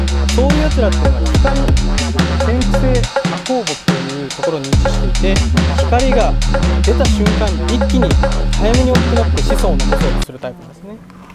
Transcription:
Already playing: wobble bass C#2
0.08 closed hi-hat, crash
0.29 open hi-hat
0.50 snare, closed hi-hat, crash
0.71 wobble bass C#2, closed hi-hat
0.92 closed hi-hat, crash
1.05 kick, closed hi-hat, low woodblock
1.15 wobble bass C2
1.26 closed hi-hat
1.35 wobble bass D#1, kick, closed hi-hat, crash
1.47 low woodblock
1.56 closed hi-hat
1.68 kick
1.77 closed hi-hat, crash
1.98 wobble bass D#2, open hi-hat
2.19 snare, closed hi-hat, crash
2.40 closed hi-hat, low woodblock
2.61 wobble bass D#1, closed hi-hat, crash
2.74 closed hi-hat, low woodblock
2.95 closed hi-hat
3.04 closed hi-hat, crash
3.16 low woodblock
3.25 snare, closed hi-hat
3.37 closed hi-hat
3.46 closed hi-hat, crash
3.67 open hi-hat
3.88 snare, closed hi-hat, crash
4.09 closed hi-hat
4.30 closed hi-hat, crash
4.43 closed hi-hat, low woodblock
4.64 closed hi-hat
4.73 wobble bass D#1, kick, closed hi-hat, crash
4.85 low woodblock
4.94 closed hi-hat
5.15 closed hi-hat, crash
5.36 wobble bass D#2, kick, open hi-hat
5.57 snare, closed hi-hat, crash
5.78 closed hi-hat, low woodblock
5.99 wobble bass D#1, closed hi-hat, crash
6.12 low woodblock
6.21 closed hi-hat
6.42 closed hi-hat, crash
6.54 low woodblock
6.63 wobble bass C#2, snare, closed hi-hat
6.84 closed hi-hat, crash
7.05 kick, open hi-hat
7.22 wobble bass C2
7.26 snare, closed hi-hat, crash
7.47 wobble bass C#2, closed hi-hat
7.69 closed hi-hat, crash
7.81 low woodblock
7.90 closed hi-hat
8.02 low woodblock
8.11 wobble bass D#1, kick, closed hi-hat, crash
8.23 low woodblock
8.32 closed hi-hat
8.53 closed hi-hat, crash
8.74 wobble bass D#2, kick, open hi-hat
8.95 snare, closed hi-hat, crash
9.16 closed hi-hat, low woodblock
9.37 wobble bass D#1, closed hi-hat, crash
9.50 low woodblock
9.59 closed hi-hat
9.80 closed hi-hat, crash
9.92 low woodblock
10.01 wobble bass D#1, snare, closed hi-hat

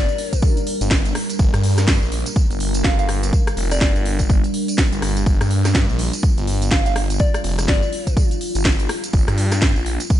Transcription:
Already playing: ambient pad G3 D4 A#4, synth bell D5
0.09 tambourine
0.18 open hi-hat
0.33 kick, closed hi-hat, tambourine
0.42 kick, tambourine
0.57 closed hi-hat, tambourine
0.67 open hi-hat
0.81 detuned saw bass G1, closed hi-hat, tambourine
0.91 kick, snare, tambourine
1.05 closed hi-hat, tambourine
1.15 cross-stick, open hi-hat
1.30 closed hi-hat, tambourine
1.39 detuned saw bass G1, kick, tambourine
1.54 detuned saw bass G2, cross-stick, closed hi-hat, tambourine
1.63 open hi-hat
1.77 cross-stick, snare, closed hi-hat, tambourine
1.88 kick, snare, tambourine
2.02 detuned saw bass A#1, tambourine
2.12 open hi-hat
2.26 closed hi-hat, tambourine
2.36 kick, tambourine
2.50 detuned saw bass G1, closed hi-hat, tambourine
2.60 open hi-hat
2.74 closed hi-hat, tambourine
2.84 detuned saw bass G1, synth bell F5, kick, snare
2.99 synth bell F5, closed hi-hat, tambourine
3.09 cross-stick, open hi-hat
3.23 closed hi-hat, tambourine
3.33 kick, tambourine
3.47 cross-stick, closed hi-hat, tambourine
3.57 detuned saw bass F1, open hi-hat
3.71 synth bell D5, cross-stick, closed hi-hat, tambourine
3.81 detuned saw bass G1, synth bell D5, kick, snare
3.96 detuned saw bass G1, closed hi-hat, tambourine
4.05 open hi-hat
4.19 kick, closed hi-hat, tambourine
4.30 kick, tambourine
4.44 closed hi-hat, tambourine
4.54 open hi-hat
4.68 closed hi-hat, tambourine
4.78 kick, snare, tambourine
4.92 detuned saw bass G1, closed hi-hat, tambourine
5.02 detuned saw bass G1, cross-stick, open hi-hat
5.17 closed hi-hat, tambourine
5.26 detuned saw bass G1, ambient pad F4, kick, tambourine
5.41 detuned saw bass G2, cross-stick, closed hi-hat, tambourine
5.51 open hi-hat
5.65 cross-stick, snare, closed hi-hat, tambourine
5.75 kick, snare, tambourine
5.89 detuned saw bass A#1, tambourine
5.99 open hi-hat
6.13 closed hi-hat, tambourine
6.23 kick, tambourine
6.38 detuned saw bass G1, closed hi-hat, tambourine
6.47 open hi-hat
6.62 closed hi-hat, tambourine
6.71 detuned saw bass G1, synth bell F5, kick, snare, tambourine
6.86 synth bell F5, closed hi-hat, tambourine
6.96 cross-stick, open hi-hat
7.10 closed hi-hat, tambourine
7.19 synth bell D5, kick, tambourine
7.34 synth bell D5, cross-stick, closed hi-hat, tambourine
7.44 detuned saw bass F1, open hi-hat
7.58 cross-stick, closed hi-hat, tambourine
7.68 detuned saw bass G1, synth bell D5, kick, snare, tambourine
7.83 tambourine
7.93 open hi-hat
8.07 kick, closed hi-hat, tambourine
8.17 kick, tambourine
8.31 closed hi-hat, tambourine
8.41 open hi-hat
8.55 detuned saw bass G1, closed hi-hat, tambourine
8.65 kick, snare
8.80 closed hi-hat, tambourine
8.89 cross-stick, open hi-hat
9.04 closed hi-hat, tambourine
9.13 detuned saw bass G1, kick, tambourine
9.28 detuned saw bass G2, cross-stick, closed hi-hat, tambourine
9.38 open hi-hat
9.52 cross-stick, snare, closed hi-hat, tambourine
9.62 kick, snare, tambourine
9.76 detuned saw bass A#1, tambourine
9.86 open hi-hat
10.00 closed hi-hat, tambourine
10.10 kick, tambourine

